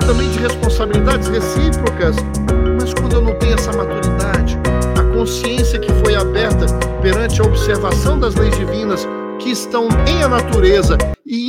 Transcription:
0.00 0.90 D#2 loud
0.00 0.70 D#3 medium
0.00 0.71 D#4 medium
0.00 0.09 F4 medium
0.00 0.18 F#4 medium
0.00 0.72 C#5 medium
0.00 kick loud
0.00 crash medium
0.00 shaker medium
0.08 0.74 F#4 medium
0.19 0.65 F#4 medium
0.33 shaker medium
0.49 cross-stick medium
0.49 shaker medium
0.63 0.79 A#4 loud
0.63 kick medium
0.63 shaker medium
0.81 0.93 G#4 medium
0.93 1.38 C#2 loud
0.93 1.28 D#3 medium
0.93 1.29 D#4 medium
0.93 1.29 F#4 medium
0.93 1.24 F#4 medium
0.93 1.30 C#5 medium
0.93 kick loud
0.93 shaker medium
1.10 cross-stick loud
1.10 shaker medium
1.25 2.14 F#4 medium
1.25 shaker medium
1.41 2.21 D#3 medium
1.41 2.21 D#4 medium
1.41 2.21 F#4 medium
1.41 2.22 C#5 medium
1.56 1.90 D#2 medium
1.56 kick medium
1.56 shaker medium
1.73 shaker medium
1.87 cross-stick loud
1.87 shaker medium
2.04 2.26 C#2 medium
2.18 cross-stick medium
2.18 shaker medium
2.34 2.45 C#2 medium
2.34 shaker medium
2.47 2.83 D#2 loud
2.47 3.18 D#3 medium
2.47 3.18 D#4 medium
2.47 2.65 F#4 medium
2.47 3.19 F#4 medium
2.47 3.19 C#5 medium
2.47 kick loud
2.47 shaker medium
2.66 3.12 F#4 medium
2.80 shaker medium
2.96 3.28 A#1 medium
2.96 cross-stick medium
2.96 shaker medium
3.10 3.28 A#4 loud
3.10 kick medium
3.10 shaker medium
3.28 3.34 C#5 loud
3.40 3.85 C#2 medium
3.40 3.76 D#3 medium
3.40 3.76 D#4 medium
3.40 3.77 F#4 medium
3.40 3.56 A#4 medium
3.40 3.77 C#5 medium
3.40 kick loud
3.40 shaker medium
3.58 cross-stick loud
3.58 shaker medium
3.72 4.61 A#4 medium
3.72 shaker medium
3.88 4.64 D#3 medium
3.88 4.65 D#4 medium
3.88 4.64 F#4 medium
3.88 4.66 C#5 medium
4.03 4.25 A#1 medium
4.03 shaker medium
4.20 shaker medium
4.34 4.56 D#2 medium
4.34 kick medium
4.34 cross-stick loud
4.34 shaker medium
4.64 5.53 B1 medium
4.64 5.64 B2 medium
4.64 5.65 B3 medium
4.64 5.65 F#4 medium
4.64 5.65 D#5 loud
4.64 cross-stick medium
4.64 shaker medium
4.82 shaker medium
4.96 5.12 F#4 loud
4.96 kick loud
4.96 shaker medium
5.13 5.55 F#4 medium
5.27 shaker medium
5.44 cross-stick medium
5.44 shaker medium
5.58 5.74 A#4 loud
5.58 kick medium
5.58 shaker medium
5.75 5.88 G#4 medium
5.88 6.33 B1 loud
5.88 6.23 B2 medium
5.88 6.24 B3 medium
5.88 6.18 F#4 medium
5.88 6.24 F#4 medium
5.88 6.24 D#5 medium
5.88 kick loud
5.88 shaker medium
6.05 cross-stick loud
6.05 shaker medium
6.20 7.09 F#4 medium
6.20 shaker medium
6.36 7.16 D#3 medium
6.36 7.16 B3 medium
6.36 7.16 F#4 medium
6.36 7.17 D#5 medium
6.50 6.85 A#1 medium
6.50 kick medium
6.50 shaker medium
6.68 shaker medium
6.82 cross-stick loud
6.82 shaker medium
6.99 7.21 B1 medium
7.13 cross-stick medium
7.13 shaker medium
7.29 7.39 F#1 medium
7.29 shaker medium
7.42 7.91 G#1 loud
7.42 8.13 G#3 medium
7.42 8.13 D#4 medium
7.42 8.14 F#4 medium
7.42 7.61 A#4 loud
7.42 7.51 B4 medium
7.42 kick loud
7.42 shaker medium
7.51 8.17 C5 medium
7.61 8.02 G#4 medium
7.75 shaker medium
7.91 8.36 C2 medium
7.91 cross-stick medium
7.91 shaker medium
8.05 8.38 F#4 medium
8.05 kick medium
8.05 shaker medium
8.35 8.58 G#1 medium
8.35 8.71 G#3 medium
8.35 8.71 D#4 medium
8.35 8.71 F#4 medium
8.35 8.65 A#4 loud
8.35 8.72 C5 medium
8.35 kick loud
8.35 shaker medium
8.52 cross-stick medium
8.52 shaker medium
8.68 9.56 C5 loud
8.83 9.63 G#3 medium
8.83 9.63 D#4 medium
8.83 9.64 F#4 medium
8.83 8.91 B4 medium
8.92 9.67 C5 medium
9.90 10.80 D#2 loud
9.90 10.82 D#3 medium
9.90 10.83 D#4 medium
9.90 10.83 F#4 medium
9.90 9.99 C5 medium
9.90 kick loud
9.90 shaker medium
9.99 10.87 C#5 loud
10.22 shaker medium
10.39 cross-stick medium
10.39 shaker medium
10.53 10.69 A#4 medium
10.53 kick medium
10.53 shaker medium
10.70 10.99 C#5 medium
10.83 11.14 C#2 medium
10.83 kick loud
10.83 shaker medium
11.00 11.14 D#5 loud
11.00 cross-stick loud
11.00 shaker medium

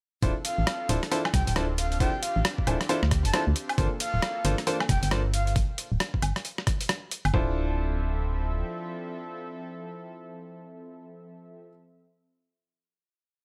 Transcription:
0.23 0.32 D1 loud
0.23 5.52 C4 medium
0.23 0.31 D4 medium
0.23 3.75 D4 medium
0.23 0.31 E4 medium
0.23 0.31 F4 medium
0.23 5.52 F4 medium
0.23 0.31 A4 medium
0.23 1.99 A4 medium
0.23 0.31 C5 medium
0.23 kick loud
0.23 closed hi-hat medium
0.45 0.89 F5 loud
0.45 closed hi-hat loud
0.58 0.65 A1 medium
0.67 cross-stick loud
0.67 closed hi-hat medium
0.89 0.99 D1 loud
0.89 0.98 D4 medium
0.89 0.98 E4 medium
0.89 0.98 F4 medium
0.89 0.98 A4 medium
0.89 0.98 C5 medium
0.89 closed hi-hat loud
1.03 cross-stick medium
1.03 closed hi-hat soft
1.12 1.20 D4 loud
1.12 1.20 E4 medium
1.12 1.20 F4 medium
1.12 1.20 A4 medium
1.12 1.20 C5 loud
1.12 closed hi-hat medium
1.25 cross-stick medium
1.25 high woodblock medium
1.34 1.44 C2 loud
1.34 1.42 G5 medium
1.34 kick loud
1.34 cross-stick medium
1.34 closed hi-hat loud
1.47 2.08 D1 medium
1.47 1.53 G5 medium
1.47 closed hi-hat medium
1.56 1.64 D4 medium
1.56 1.64 E4 medium
1.56 1.64 F4 medium
1.56 1.64 A4 medium
1.56 1.64 C5 medium
1.56 cross-stick loud
1.56 closed hi-hat medium
1.78 1.87 F5 medium
1.78 closed hi-hat loud
1.92 1.97 F5 medium
1.92 closed hi-hat soft
2.00 2.09 D4 medium
2.00 2.09 E4 medium
2.00 2.09 F4 medium
2.00 3.76 G4 medium
2.00 2.09 A4 medium
2.00 2.09 C5 medium
2.00 2.21 G5 medium
2.00 kick loud
2.00 closed hi-hat medium
2.23 2.39 F5 medium
2.23 closed hi-hat loud
2.36 2.42 A1 medium
2.45 cross-stick loud
2.45 closed hi-hat medium
2.58 kick medium
2.67 2.77 D1 loud
2.67 2.75 D4 medium
2.67 2.75 E4 medium
2.67 2.75 F4 medium
2.67 2.75 A4 medium
2.67 2.75 C5 medium
2.67 closed hi-hat loud
2.67 high woodblock medium
2.81 cross-stick medium
2.81 closed hi-hat soft
2.89 2.98 D4 loud
2.89 2.98 E4 medium
2.89 2.98 F4 medium
2.89 2.98 A4 medium
2.89 2.98 C5 loud
2.89 closed hi-hat medium
3.03 3.27 D2 medium
3.03 cross-stick medium
3.11 kick loud
3.11 cross-stick medium
3.11 closed hi-hat loud
3.25 3.31 F1 loud
3.25 3.30 A5 medium
3.25 closed hi-hat medium
3.34 3.42 D4 medium
3.34 3.42 E4 medium
3.34 3.42 F4 medium
3.34 3.42 A4 medium
3.34 3.42 C5 medium
3.34 3.42 A5 medium
3.34 cross-stick loud
3.34 closed hi-hat medium
3.47 3.54 D2 medium
3.56 closed hi-hat medium
3.69 closed hi-hat soft
3.69 high woodblock medium
3.78 3.88 G1 loud
3.78 5.54 A#3 medium
3.78 3.86 A#3 medium
3.78 3.86 D4 medium
3.78 3.86 F4 medium
3.78 3.86 A4 medium
3.78 5.54 A4 medium
3.78 3.86 C5 medium
3.78 kick loud
3.78 closed hi-hat medium
4.00 4.45 F5 loud
4.00 closed hi-hat loud
4.14 4.20 D1 medium
4.22 cross-stick loud
4.22 closed hi-hat medium
4.45 4.55 G1 loud
4.45 4.53 A#3 medium
4.45 4.53 D4 medium
4.45 4.53 F4 medium
4.45 4.53 A4 medium
4.45 4.53 C5 medium
4.45 closed hi-hat medium
4.58 cross-stick medium
4.58 closed hi-hat soft
4.67 4.75 A#3 loud
4.67 4.75 D4 medium
4.67 4.75 F4 medium
4.67 4.75 A4 medium
4.67 4.75 C5 loud
4.67 closed hi-hat medium
4.80 cross-stick medium
4.80 high woodblock medium
4.89 4.99 F1 loud
4.89 4.98 G5 medium
4.89 kick loud
4.89 cross-stick medium
4.89 closed hi-hat loud
5.03 5.63 G1 loud
5.03 5.08 G5 medium
5.03 closed hi-hat medium
5.11 5.20 A#3 medium
5.11 5.20 D4 medium
5.11 5.20 F4 medium
5.11 5.20 A4 medium
5.11 5.20 C5 medium
5.11 cross-stick loud
5.11 closed hi-hat medium
5.34 5.42 F5 medium
5.34 closed hi-hat medium
5.47 5.53 F5 medium
5.47 closed hi-hat soft
5.56 kick loud
5.56 closed hi-hat medium
5.78 closed hi-hat loud
5.92 5.98 D1 medium
6.00 cross-stick loud
6.00 closed hi-hat medium
6.14 kick medium
6.22 6.32 G1 medium
6.22 closed hi-hat medium
6.22 high woodblock medium
6.36 cross-stick medium
6.36 closed hi-hat soft
6.45 closed hi-hat medium
6.58 cross-stick medium
6.67 kick loud
6.67 cross-stick medium
6.67 closed hi-hat loud
6.81 closed hi-hat medium
6.89 cross-stick loud
6.89 closed hi-hat medium
7.11 closed hi-hat medium
7.25 7.31 G1 medium
7.25 closed hi-hat soft
7.25 high woodblock medium
7.34 8.63 D1 medium
7.34 11.65 F3 medium
7.34 11.65 C4 medium
7.34 11.69 D4 medium
7.34 11.69 E4 medium
7.34 11.69 F4 medium
7.34 11.69 A4 medium
7.34 11.65 A4 medium
7.34 11.69 C5 loud
7.34 11.65 E5 medium
7.34 kick loud

